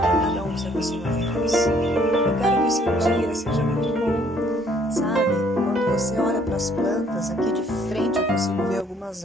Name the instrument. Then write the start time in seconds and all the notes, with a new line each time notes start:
grand piano
0.03 A4 D#5 F5 A5
0.13 F3 A3 D#4
0.45 C2
0.75 F3 A3 D#4
1.05 A#1
1.35 A3 A#3 D4
1.53 F4 A#4 D5 F5
1.65 F1
1.95 A3 A#3 D4 A4 A#4 D5
2.13 D4 A4 A#4 D5
2.25 C2
2.43 G4 G5
2.56 A#3 C4 D#4
2.86 F2 A3 F4 A#4 D5 F5
3.01 E5
3.05 F4 A#4 D5 F5
3.16 A3 D#4 F4
3.46 A#1 D3
3.75 A3 A#3 D4
3.95 A#4
4.07 F1 A4
4.37 A3 A#3 D4
4.67 D2
4.96 F3 C4 D4
5.15 C5
5.27 G2 B4
5.56 G#3 B3 F4 G4
5.75 B4
5.87 C2 C5
6.17 A#3 C4 D4 D#4 F4
6.47 G1
6.77 A#3 C4 D4 D#4 F4
7.07 D2
7.38 C4 D4 D#4 F#4
7.68 A1
7.97 C4 D4 D#4 F#4
8.16 D#5
8.29 G2 F5
8.58 G3 A#3 F4